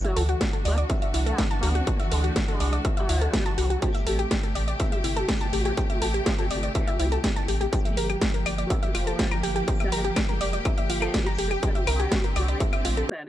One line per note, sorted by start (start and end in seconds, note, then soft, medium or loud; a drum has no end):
0.00 3.78 E3 medium
0.00 3.78 D4 medium
0.00 3.78 F#4 medium
0.04 0.16 E5 medium
0.04 0.16 E6 medium
0.04 closed hi-hat soft
0.16 0.35 D2 loud
0.16 0.28 A4 loud
0.16 0.28 A5 medium
0.16 open hi-hat loud
0.29 0.37 F#4 loud
0.29 0.37 F#5 medium
0.29 closed hi-hat soft
0.41 0.46 F#4 medium
0.41 0.46 F#5 medium
0.41 kick loud
0.41 snare loud
0.41 closed hi-hat medium
0.53 0.58 A4 medium
0.53 0.58 A5 medium
0.53 closed hi-hat soft
0.65 0.84 D2 loud
0.65 0.74 D5 loud
0.65 0.74 D6 medium
0.65 open hi-hat medium
0.78 0.83 D5 medium
0.78 0.83 D6 medium
0.78 closed hi-hat soft
0.90 0.98 E5 medium
0.90 0.98 E6 medium
0.90 kick loud
0.90 closed hi-hat medium
1.02 1.13 E5 loud
1.02 1.13 E6 medium
1.02 closed hi-hat soft
1.14 1.33 C2 medium
1.14 1.26 E4 loud
1.14 1.26 E5 medium
1.14 open hi-hat loud
1.26 1.34 A4 loud
1.26 1.34 A5 medium
1.26 closed hi-hat soft
1.38 1.43 F#4 medium
1.38 1.43 F#5 medium
1.38 kick loud
1.38 snare loud
1.38 closed hi-hat medium
1.51 1.59 A5 loud
1.51 1.59 A6 medium
1.51 closed hi-hat soft
1.63 1.81 D2 medium
1.63 1.68 F#4 loud
1.63 1.68 F#5 medium
1.63 open hi-hat loud
1.75 1.80 F#4 loud
1.75 1.80 F#5 medium
1.75 closed hi-hat soft
1.87 1.95 F#4 medium
1.87 1.95 F#5 medium
1.87 kick loud
1.87 closed hi-hat medium
2.00 2.11 E5 medium
2.00 2.11 E6 medium
2.00 closed hi-hat soft
2.12 2.30 D2 medium
2.12 2.23 A4 loud
2.12 2.23 A5 medium
2.12 open hi-hat loud
2.24 2.32 F#4 loud
2.24 2.32 F#5 medium
2.24 closed hi-hat soft
2.36 2.41 F#4 medium
2.36 2.41 F#5 medium
2.36 kick loud
2.36 snare loud
2.36 closed hi-hat medium
2.48 2.53 A4 medium
2.48 2.53 A5 medium
2.48 closed hi-hat soft
2.60 2.79 C2 medium
2.60 2.69 D5 loud
2.60 2.69 D6 medium
2.60 open hi-hat medium
2.73 2.78 D5 medium
2.73 2.78 D6 medium
2.73 closed hi-hat soft
2.85 2.93 E5 medium
2.85 2.93 E6 medium
2.85 kick loud
2.85 closed hi-hat medium
2.97 3.08 E5 loud
2.97 3.09 E6 medium
2.97 closed hi-hat soft
3.09 3.28 D2 medium
3.09 3.21 E4 loud
3.09 3.21 E5 medium
3.09 open hi-hat loud
3.21 3.30 A4 loud
3.21 3.30 A5 medium
3.21 closed hi-hat soft
3.33 3.39 F#4 medium
3.33 3.39 F#5 medium
3.33 kick loud
3.33 snare loud
3.33 closed hi-hat medium
3.46 3.54 A5 loud
3.46 3.54 A6 medium
3.46 closed hi-hat soft
3.58 3.77 C2 medium
3.58 3.63 F#4 loud
3.58 3.63 F#5 medium
3.58 open hi-hat medium
3.70 3.75 F#4 loud
3.70 3.75 F#5 medium
3.70 closed hi-hat soft
3.82 7.69 C3 medium
3.82 7.69 A3 medium
3.82 3.91 G4 medium
3.82 7.69 G4 medium
3.82 3.91 G5 medium
3.82 kick loud
3.82 closed hi-hat medium
3.94 4.06 E5 medium
3.94 4.06 E6 medium
3.94 closed hi-hat soft
4.07 4.25 A1 loud
4.07 4.18 A4 loud
4.07 4.18 A5 medium
4.07 open hi-hat loud
4.19 4.27 G4 loud
4.19 4.27 G5 medium
4.19 closed hi-hat soft
4.31 4.36 G4 medium
4.31 4.36 G5 medium
4.31 kick loud
4.31 snare loud
4.31 closed hi-hat medium
4.43 4.48 A4 medium
4.43 4.48 A5 medium
4.43 closed hi-hat soft
4.55 4.74 A1 loud
4.55 4.64 D5 loud
4.55 4.64 D6 medium
4.55 open hi-hat medium
4.68 4.73 D5 medium
4.68 4.73 D6 medium
4.68 closed hi-hat soft
4.80 4.88 E5 medium
4.80 4.88 E6 medium
4.80 kick loud
4.80 closed hi-hat medium
4.92 5.03 E5 loud
4.92 5.04 E6 medium
4.92 closed hi-hat soft
5.04 5.23 G1 medium
5.04 5.16 E4 loud
5.04 5.16 E5 medium
5.04 open hi-hat loud
5.17 5.25 A4 loud
5.17 5.25 A5 medium
5.17 closed hi-hat soft
5.28 5.34 G4 medium
5.28 5.34 G5 medium
5.28 kick loud
5.28 snare loud
5.28 closed hi-hat medium
5.41 5.49 A5 loud
5.41 5.49 A6 medium
5.41 closed hi-hat soft
5.53 5.72 A1 medium
5.53 5.58 G4 loud
5.53 5.58 G5 medium
5.53 open hi-hat medium
5.65 5.70 G4 loud
5.65 5.70 G5 medium
5.65 closed hi-hat soft
5.77 5.86 G4 medium
5.77 5.86 G5 medium
5.77 kick loud
5.77 closed hi-hat medium
5.90 6.01 E5 medium
5.90 6.01 E6 medium
5.90 closed hi-hat soft
6.02 6.21 A1 medium
6.02 6.14 A4 loud
6.02 6.14 A5 medium
6.02 open hi-hat loud
6.14 6.22 G4 loud
6.14 6.22 G5 medium
6.14 closed hi-hat soft
6.26 6.31 G4 medium
6.26 6.31 G5 medium
6.26 kick loud
6.26 snare loud
6.26 closed hi-hat medium
6.39 6.43 A4 medium
6.39 6.43 A5 medium
6.39 closed hi-hat soft
6.51 6.69 G1 medium
6.51 6.59 D5 loud
6.51 6.59 D6 medium
6.51 open hi-hat medium
6.63 6.68 D5 medium
6.63 6.68 D6 medium
6.63 closed hi-hat soft
6.75 6.83 E5 medium
6.75 6.83 E6 medium
6.75 kick loud
6.75 closed hi-hat medium
6.87 6.98 E5 loud
6.87 6.99 E6 medium
6.87 closed hi-hat soft
6.99 7.18 C2 medium
6.99 7.11 E4 loud
6.99 7.11 E5 medium
6.99 open hi-hat loud
7.12 7.20 A4 loud
7.12 7.20 A5 medium
7.12 closed hi-hat soft
7.24 7.29 G4 medium
7.24 7.29 G5 medium
7.24 kick loud
7.24 snare loud
7.24 closed hi-hat medium
7.36 7.44 A5 loud
7.36 7.44 A6 medium
7.36 closed hi-hat soft
7.48 7.67 A1 medium
7.48 7.53 G4 loud
7.48 7.53 G5 medium
7.48 open hi-hat medium
7.61 7.65 G4 loud
7.61 7.65 G5 medium
7.61 closed hi-hat soft
7.73 11.59 F3 medium
7.73 11.59 A#3 medium
7.73 7.81 G4 medium
7.73 13.10 G4 medium
7.73 7.81 G5 medium
7.73 kick loud
7.73 closed hi-hat medium
7.85 7.96 E5 medium
7.85 7.96 E6 medium
7.85 closed hi-hat soft
7.97 8.16 G1 loud
7.97 8.09 A#4 loud
7.97 8.09 A#5 medium
7.97 open hi-hat loud
8.10 8.18 G4 loud
8.10 8.18 G5 medium
8.10 closed hi-hat soft
8.10 claves medium
8.21 8.26 G4 medium
8.21 8.26 G5 medium
8.21 kick loud
8.21 snare loud
8.21 closed hi-hat medium
8.34 8.39 A#4 medium
8.34 8.39 A#5 medium
8.34 closed hi-hat soft
8.46 8.64 G1 loud
8.46 8.54 D5 loud
8.46 8.54 D6 medium
8.46 open hi-hat medium
8.46 claves medium
8.58 8.63 D5 medium
8.58 8.63 D6 medium
8.58 closed hi-hat soft
8.70 8.78 E5 medium
8.70 8.78 E6 medium
8.70 kick loud
8.70 closed hi-hat medium
8.83 8.94 E5 loud
8.83 8.94 E6 medium
8.83 closed hi-hat soft
8.95 9.13 F1 medium
8.95 9.06 F4 loud
8.95 9.06 F5 medium
8.95 open hi-hat loud
8.95 claves medium
9.07 9.15 A4 loud
9.07 9.15 A5 medium
9.07 closed hi-hat soft
9.19 9.24 G4 medium
9.19 9.24 G5 medium
9.19 kick loud
9.19 snare loud
9.19 closed hi-hat medium
9.31 9.39 A#5 loud
9.31 9.39 A#6 medium
9.31 closed hi-hat soft
9.31 claves medium
9.43 9.62 G1 medium
9.43 9.48 G4 loud
9.43 9.48 G5 medium
9.43 open hi-hat medium
9.56 9.61 G4 loud
9.56 9.61 G5 medium
9.56 closed hi-hat soft
9.68 9.76 G4 medium
9.68 9.76 G5 medium
9.68 kick loud
9.68 closed hi-hat medium
9.80 9.92 E5 medium
9.80 9.92 E6 medium
9.80 closed hi-hat soft
9.80 claves medium
9.92 10.11 G1 medium
9.92 10.04 A#4 loud
9.92 10.04 A#5 medium
9.92 open hi-hat loud
10.04 10.13 G4 loud
10.04 10.13 G5 medium
10.04 closed hi-hat soft
10.16 10.22 G4 medium
10.16 10.22 G5 medium
10.16 kick loud
10.16 snare loud
10.16 closed hi-hat medium
10.16 claves medium
10.29 10.34 A#4 medium
10.29 10.34 A#5 medium
10.29 closed hi-hat soft
10.41 10.59 F1 medium
10.41 10.49 D5 loud
10.41 10.49 D6 medium
10.41 open hi-hat loud
10.53 10.58 D5 medium
10.53 10.58 D6 medium
10.53 closed hi-hat soft
10.65 10.74 E5 medium
10.65 10.74 E6 medium
10.65 kick loud
10.65 closed hi-hat medium
10.65 claves medium
10.78 10.89 E5 medium
10.78 10.89 E6 medium
10.78 closed hi-hat soft
10.90 11.08 G1 medium
10.90 11.01 F4 loud
10.90 11.01 F5 medium
10.90 open hi-hat loud
11.02 11.10 A4 loud
11.02 11.10 A5 medium
11.02 closed hi-hat soft
11.02 claves medium
11.14 11.19 G4 medium
11.14 11.19 G5 medium
11.14 kick loud
11.14 snare loud
11.14 closed hi-hat medium
11.26 11.34 A#5 loud
11.26 11.35 A#6 medium
11.26 closed hi-hat soft
11.38 11.57 F1 medium
11.38 11.43 G4 loud
11.38 11.43 G5 medium
11.38 open hi-hat loud
11.51 11.56 G4 loud
11.51 11.56 G5 medium
11.51 closed hi-hat soft
11.51 claves medium
11.63 13.10 D3 medium
11.63 13.10 C4 medium
11.63 11.71 G4 medium
11.63 11.71 G5 medium
11.63 kick loud
11.63 closed hi-hat medium
11.75 11.87 E5 medium
11.75 11.87 E6 medium
11.75 closed hi-hat soft
11.87 12.06 C2 loud
11.87 11.99 A#4 loud
11.87 11.99 A#5 medium
11.87 open hi-hat loud
11.87 claves medium
12.00 12.08 G4 loud
12.00 12.08 G5 medium
12.00 closed hi-hat soft
12.12 12.17 G4 medium
12.12 12.17 G5 medium
12.12 kick loud
12.12 snare loud
12.12 closed hi-hat medium
12.24 12.29 A#4 medium
12.24 12.29 A#5 medium
12.24 closed hi-hat soft
12.36 12.55 C2 medium
12.36 12.44 D5 loud
12.36 12.44 D6 medium
12.36 open hi-hat medium
12.36 claves medium
12.48 12.53 D5 medium
12.48 12.53 D6 medium
12.48 closed hi-hat soft
12.60 12.69 E5 medium
12.60 12.69 E6 medium
12.60 kick loud
12.60 closed hi-hat medium
12.73 12.84 E5 loud
12.73 12.84 E6 medium
12.73 closed hi-hat soft
12.73 claves medium
12.85 13.03 A#1 medium
12.85 12.97 F4 loud
12.85 12.97 F5 medium
12.85 open hi-hat loud
12.97 13.05 A4 loud
12.97 13.05 A5 medium
12.97 closed hi-hat soft